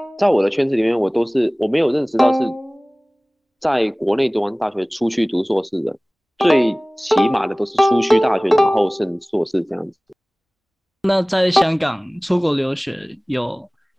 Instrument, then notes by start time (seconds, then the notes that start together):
shamisen
Already playing: D#4
2.19 C4
2.57 C#4
2.82 D4
6.41 G4
6.50 D#4
7.11 A4
7.17 G4
7.78 G4
8.10 A4
8.51 A4
8.58 G4
11.56 G4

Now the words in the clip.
在我的圈子里面，我都是我没有认识到是在国内读完大学出去读硕士的，最起码的都是出去大学然后升硕士这样子。那在香港出国留学有